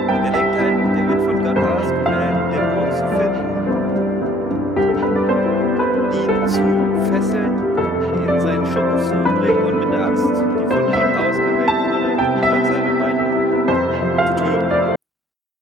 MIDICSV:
0, 0, Header, 1, 2, 480
1, 0, Start_track
1, 0, Key_signature, 0, "major"
1, 0, Tempo, 495868
1, 100, Time_signature, 3, 2, 24, 8
1, 2501, Tempo, 546448
1, 4421, Tempo, 510204
1, 5861, Tempo, 489796
1, 11141, Tempo, 500835
1, 13541, Tempo, 525855
1, 14241, End_track
2, 0, Start_track
2, 0, Title_t, "Upright piano"
2, 0, Program_c, 0, 0
2, 0, Control_c, 0, 64, 127
2, 0, Note_on_c, 0, 36, 47
2, 0, Note_on_c, 0, 43, 36
2, 0, Note_on_c, 0, 55, 34
2, 0, Note_on_c, 0, 59, 35
2, 0, Note_on_c, 0, 64, 38
2, 0, Note_on_c, 0, 72, 68
2, 0, Note_on_c, 0, 76, 78
2, 0, Note_on_c, 0, 81, 78
2, 81, Note_on_c, 0, 79, 68
2, 88, Note_off_c, 0, 36, 0
2, 88, Note_on_c, 0, 36, 52
2, 117, Control_c, 0, 64, 0
2, 121, Note_off_c, 0, 55, 0
2, 124, Note_off_c, 0, 64, 0
2, 124, Note_off_c, 0, 76, 0
2, 126, Note_off_c, 0, 59, 0
2, 126, Note_off_c, 0, 72, 0
2, 126, Note_off_c, 0, 81, 0
2, 239, Note_off_c, 0, 43, 0
2, 277, Control_c, 0, 64, 127
2, 325, Note_on_c, 0, 76, 77
2, 327, Note_off_c, 0, 79, 0
2, 327, Note_on_c, 0, 55, 38
2, 554, Note_off_c, 0, 55, 0
2, 569, Note_on_c, 0, 55, 35
2, 570, Note_on_c, 0, 59, 37
2, 581, Note_on_c, 0, 64, 38
2, 783, Note_off_c, 0, 55, 0
2, 784, Note_off_c, 0, 59, 0
2, 790, Note_off_c, 0, 64, 0
2, 814, Note_on_c, 0, 43, 41
2, 1052, Note_on_c, 0, 59, 36
2, 1053, Note_on_c, 0, 55, 38
2, 1058, Note_on_c, 0, 64, 40
2, 1196, Note_off_c, 0, 43, 0
2, 1267, Note_off_c, 0, 59, 0
2, 1268, Note_off_c, 0, 55, 0
2, 1271, Note_off_c, 0, 64, 0
2, 1283, Note_on_c, 0, 55, 37
2, 1483, Note_off_c, 0, 36, 0
2, 1510, Note_on_c, 0, 72, 72
2, 1515, Note_on_c, 0, 41, 51
2, 1522, Note_off_c, 0, 76, 0
2, 1524, Note_off_c, 0, 55, 0
2, 1547, Control_c, 0, 64, 0
2, 1699, Control_c, 0, 64, 127
2, 1768, Note_on_c, 0, 48, 36
2, 1993, Note_on_c, 0, 77, 66
2, 1995, Note_on_c, 0, 53, 33
2, 1995, Note_on_c, 0, 57, 34
2, 1996, Note_off_c, 0, 72, 0
2, 2006, Note_on_c, 0, 64, 37
2, 2153, Note_off_c, 0, 48, 0
2, 2220, Note_off_c, 0, 53, 0
2, 2220, Note_off_c, 0, 57, 0
2, 2226, Note_off_c, 0, 64, 0
2, 2248, Note_on_c, 0, 53, 36
2, 2480, Note_off_c, 0, 53, 0
2, 2489, Note_on_c, 0, 74, 65
2, 2495, Note_off_c, 0, 77, 0
2, 2495, Note_on_c, 0, 53, 30
2, 2498, Note_on_c, 0, 57, 30
2, 2503, Note_on_c, 0, 64, 36
2, 2710, Note_off_c, 0, 53, 0
2, 2712, Note_off_c, 0, 57, 0
2, 2714, Note_off_c, 0, 64, 0
2, 2727, Note_on_c, 0, 48, 31
2, 2942, Note_off_c, 0, 41, 0
2, 2955, Note_off_c, 0, 74, 0
2, 2968, Note_on_c, 0, 74, 55
2, 2970, Note_on_c, 0, 36, 38
2, 2978, Note_off_c, 0, 48, 0
2, 3002, Control_c, 0, 64, 0
2, 3141, Control_c, 0, 64, 127
2, 3213, Note_on_c, 0, 43, 32
2, 3454, Note_on_c, 0, 72, 41
2, 3458, Note_on_c, 0, 55, 28
2, 3461, Note_on_c, 0, 59, 28
2, 3467, Note_off_c, 0, 74, 0
2, 3468, Note_on_c, 0, 64, 30
2, 3608, Note_off_c, 0, 43, 0
2, 3680, Note_off_c, 0, 55, 0
2, 3681, Note_off_c, 0, 59, 0
2, 3685, Note_off_c, 0, 64, 0
2, 3697, Note_on_c, 0, 55, 30
2, 3924, Note_off_c, 0, 55, 0
2, 3937, Note_on_c, 0, 55, 26
2, 3938, Note_on_c, 0, 59, 27
2, 3942, Note_on_c, 0, 64, 29
2, 4159, Note_off_c, 0, 55, 0
2, 4159, Note_off_c, 0, 59, 0
2, 4161, Note_off_c, 0, 64, 0
2, 4180, Note_off_c, 0, 72, 0
2, 4188, Note_on_c, 0, 43, 29
2, 4379, Note_off_c, 0, 36, 0
2, 4416, Note_on_c, 0, 67, 67
2, 4419, Note_off_c, 0, 43, 0
2, 4422, Note_on_c, 0, 36, 42
2, 4437, Control_c, 0, 64, 0
2, 4528, Note_on_c, 0, 69, 47
2, 4537, Note_off_c, 0, 67, 0
2, 4576, Note_on_c, 0, 43, 31
2, 4586, Control_c, 0, 64, 127
2, 4654, Note_off_c, 0, 69, 0
2, 4660, Note_on_c, 0, 71, 51
2, 4739, Note_on_c, 0, 55, 33
2, 4780, Note_off_c, 0, 71, 0
2, 4784, Note_on_c, 0, 74, 52
2, 4835, Note_off_c, 0, 43, 0
2, 4903, Note_off_c, 0, 74, 0
2, 4909, Note_on_c, 0, 72, 65
2, 4912, Note_on_c, 0, 59, 32
2, 4998, Note_off_c, 0, 55, 0
2, 5066, Note_on_c, 0, 64, 36
2, 5165, Note_off_c, 0, 59, 0
2, 5232, Note_on_c, 0, 59, 34
2, 5322, Note_off_c, 0, 64, 0
2, 5383, Note_on_c, 0, 71, 63
2, 5387, Note_on_c, 0, 64, 35
2, 5389, Note_off_c, 0, 72, 0
2, 5484, Note_off_c, 0, 59, 0
2, 5547, Note_on_c, 0, 59, 31
2, 5641, Note_off_c, 0, 64, 0
2, 5701, Note_on_c, 0, 55, 32
2, 5799, Note_off_c, 0, 59, 0
2, 5824, Note_off_c, 0, 36, 0
2, 5848, Note_on_c, 0, 69, 75
2, 5851, Note_on_c, 0, 36, 41
2, 5859, Note_off_c, 0, 71, 0
2, 5880, Control_c, 0, 64, 0
2, 5957, Note_off_c, 0, 55, 0
2, 5976, Note_off_c, 0, 69, 0
2, 5979, Note_on_c, 0, 65, 45
2, 6022, Note_on_c, 0, 43, 33
2, 6049, Control_c, 0, 64, 127
2, 6094, Note_on_c, 0, 67, 65
2, 6103, Note_off_c, 0, 65, 0
2, 6187, Note_on_c, 0, 55, 34
2, 6285, Note_off_c, 0, 43, 0
2, 6345, Note_on_c, 0, 59, 34
2, 6448, Note_off_c, 0, 55, 0
2, 6504, Note_on_c, 0, 64, 37
2, 6607, Note_off_c, 0, 59, 0
2, 6664, Note_on_c, 0, 59, 37
2, 6766, Note_off_c, 0, 64, 0
2, 6823, Note_on_c, 0, 64, 36
2, 6927, Note_off_c, 0, 59, 0
2, 6982, Note_on_c, 0, 59, 34
2, 7071, Note_off_c, 0, 67, 0
2, 7087, Note_off_c, 0, 64, 0
2, 7151, Note_on_c, 0, 55, 33
2, 7247, Note_off_c, 0, 59, 0
2, 7274, Note_off_c, 0, 36, 0
2, 7305, Note_on_c, 0, 69, 64
2, 7309, Note_on_c, 0, 41, 44
2, 7315, Note_off_c, 0, 55, 0
2, 7334, Control_c, 0, 64, 0
2, 7480, Note_on_c, 0, 48, 33
2, 7512, Control_c, 0, 64, 127
2, 7648, Note_on_c, 0, 53, 37
2, 7732, Note_off_c, 0, 48, 0
2, 7787, Note_off_c, 0, 69, 0
2, 7800, Note_on_c, 0, 74, 72
2, 7804, Note_on_c, 0, 60, 37
2, 7893, Note_off_c, 0, 53, 0
2, 7958, Note_on_c, 0, 64, 40
2, 8050, Note_off_c, 0, 60, 0
2, 8117, Note_on_c, 0, 60, 39
2, 8208, Note_off_c, 0, 64, 0
2, 8271, Note_off_c, 0, 74, 0
2, 8271, Note_on_c, 0, 72, 59
2, 8273, Note_on_c, 0, 64, 40
2, 8369, Note_off_c, 0, 60, 0
2, 8432, Note_on_c, 0, 60, 37
2, 8526, Note_off_c, 0, 64, 0
2, 8610, Note_on_c, 0, 53, 38
2, 8684, Note_off_c, 0, 60, 0
2, 8701, Note_off_c, 0, 41, 0
2, 8747, Note_off_c, 0, 72, 0
2, 8755, Note_on_c, 0, 71, 74
2, 8756, Note_off_c, 0, 53, 0
2, 8759, Note_on_c, 0, 43, 48
2, 8761, Control_c, 0, 64, 0
2, 8919, Note_on_c, 0, 50, 37
2, 8943, Control_c, 0, 64, 127
2, 8979, Note_on_c, 0, 69, 68
2, 8987, Note_off_c, 0, 71, 0
2, 9061, Note_on_c, 0, 57, 40
2, 9166, Note_off_c, 0, 50, 0
2, 9223, Note_on_c, 0, 59, 38
2, 9320, Note_off_c, 0, 57, 0
2, 9372, Note_on_c, 0, 62, 41
2, 9483, Note_off_c, 0, 59, 0
2, 9554, Note_on_c, 0, 59, 40
2, 9637, Note_off_c, 0, 62, 0
2, 9711, Note_on_c, 0, 62, 42
2, 9806, Note_off_c, 0, 59, 0
2, 9872, Note_on_c, 0, 59, 41
2, 9944, Note_off_c, 0, 69, 0
2, 9962, Note_off_c, 0, 62, 0
2, 10028, Note_on_c, 0, 57, 42
2, 10120, Note_off_c, 0, 59, 0
2, 10148, Note_off_c, 0, 43, 0
2, 10179, Note_on_c, 0, 72, 76
2, 10183, Note_off_c, 0, 57, 0
2, 10190, Note_on_c, 0, 48, 52
2, 10197, Control_c, 0, 64, 0
2, 10325, Control_c, 0, 64, 127
2, 10337, Note_on_c, 0, 55, 38
2, 10399, Note_on_c, 0, 76, 85
2, 10416, Note_off_c, 0, 72, 0
2, 10497, Note_on_c, 0, 59, 42
2, 10591, Note_off_c, 0, 55, 0
2, 10653, Note_on_c, 0, 64, 43
2, 10752, Note_off_c, 0, 59, 0
2, 10815, Note_on_c, 0, 67, 46
2, 10912, Note_off_c, 0, 64, 0
2, 10974, Note_on_c, 0, 64, 44
2, 11076, Note_off_c, 0, 67, 0
2, 11130, Note_on_c, 0, 81, 90
2, 11133, Note_off_c, 0, 76, 0
2, 11138, Note_on_c, 0, 67, 45
2, 11235, Note_off_c, 0, 64, 0
2, 11290, Note_on_c, 0, 64, 41
2, 11395, Note_off_c, 0, 67, 0
2, 11459, Note_on_c, 0, 59, 41
2, 11550, Note_off_c, 0, 64, 0
2, 11585, Note_off_c, 0, 48, 0
2, 11613, Note_off_c, 0, 81, 0
2, 11615, Note_on_c, 0, 48, 56
2, 11616, Note_on_c, 0, 79, 73
2, 11638, Control_c, 0, 64, 0
2, 11712, Note_off_c, 0, 59, 0
2, 11764, Control_c, 0, 64, 127
2, 11773, Note_on_c, 0, 55, 39
2, 11849, Note_on_c, 0, 76, 89
2, 11854, Note_off_c, 0, 79, 0
2, 11941, Note_on_c, 0, 59, 47
2, 12028, Note_off_c, 0, 55, 0
2, 12101, Note_on_c, 0, 64, 42
2, 12193, Note_off_c, 0, 59, 0
2, 12262, Note_on_c, 0, 67, 44
2, 12354, Note_off_c, 0, 64, 0
2, 12412, Note_on_c, 0, 64, 42
2, 12516, Note_off_c, 0, 67, 0
2, 12580, Note_on_c, 0, 67, 45
2, 12673, Note_off_c, 0, 64, 0
2, 12744, Note_on_c, 0, 64, 41
2, 12838, Note_off_c, 0, 67, 0
2, 12904, Note_on_c, 0, 59, 41
2, 13000, Note_off_c, 0, 64, 0
2, 13021, Note_off_c, 0, 48, 0
2, 13050, Note_on_c, 0, 72, 75
2, 13052, Note_on_c, 0, 41, 50
2, 13057, Note_off_c, 0, 76, 0
2, 13063, Note_off_c, 0, 59, 0
2, 13078, Control_c, 0, 64, 0
2, 13209, Note_on_c, 0, 48, 36
2, 13252, Control_c, 0, 64, 127
2, 13373, Note_on_c, 0, 53, 40
2, 13471, Note_off_c, 0, 48, 0
2, 13533, Note_on_c, 0, 77, 73
2, 13536, Note_off_c, 0, 72, 0
2, 13541, Note_on_c, 0, 57, 39
2, 13631, Note_off_c, 0, 53, 0
2, 13699, Note_on_c, 0, 64, 40
2, 13791, Note_off_c, 0, 57, 0
2, 13851, Note_on_c, 0, 57, 40
2, 13950, Note_off_c, 0, 64, 0
2, 14010, Note_off_c, 0, 77, 0
2, 14011, Note_on_c, 0, 74, 70
2, 14016, Note_on_c, 0, 64, 38
2, 14110, Note_off_c, 0, 57, 0
2, 14167, Note_on_c, 0, 57, 35
2, 14241, Note_off_c, 0, 41, 0
2, 14241, Note_off_c, 0, 57, 0
2, 14241, Note_off_c, 0, 64, 0
2, 14241, Note_off_c, 0, 74, 0
2, 14241, End_track
0, 0, End_of_file